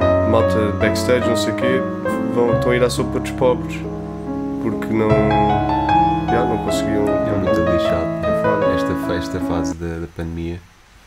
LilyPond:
<<
  \new Staff \with { instrumentName = "Grand piano" } { \time 12/8 \key cis \minor \tempo 4. = 50 dis''8 cis''8 e''8 dis''8 cis''8 bis'8 cis''4. r4. | e''16 gis''16 fis''16 a''16 gis''8 fis''8 e''8 dis''8 cis''16 dis''16 e''8 dis''16 b'16 cis''4. | }
  \new Staff \with { instrumentName = "Grand piano" } { \clef bass \time 12/8 \key cis \minor fis,8 fis8 <a e'>8 gis,8 fis8 <a bis>8 cis,8 gis,8 e8 gis8 cis'8 gis8 | cis,8 gis,8 e8 gis8 cis'8 gis8 a,8 e8 a8 cis'8 e'8 cis'8 | }
>>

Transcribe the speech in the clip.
malta de backstage, não sei o quê, vão, estão a ir à sopa dos pobres porque não. já não conseguiam. É pagar. muito lixado. pá. É foda. Esta, esta fase da, da pandemia